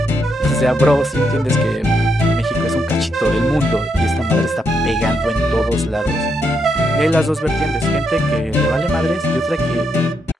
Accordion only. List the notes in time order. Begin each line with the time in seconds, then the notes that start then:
0.22 B4
0.30 C5
0.79 C5
1.14 B4
1.36 A4
1.49 C5
1.85 G5
2.20 E5
2.42 D5
3.13 C5
3.61 E5
3.97 G5
4.20 E5
4.31 C5
4.67 G#5
5.02 E5
5.23 D5
5.94 C5
6.08 A5
6.42 F5
6.64 E5
7.36 D5
7.49 G5
7.83 E5
8.06 D5
8.55 C5
8.76 E5
8.89 D5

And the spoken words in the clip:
O sea, bro, si entiendes que México es un cachito del mundo y esta madre está pegando en todos lados. Y hay las dos vertientes, gente que le vale madres y otra que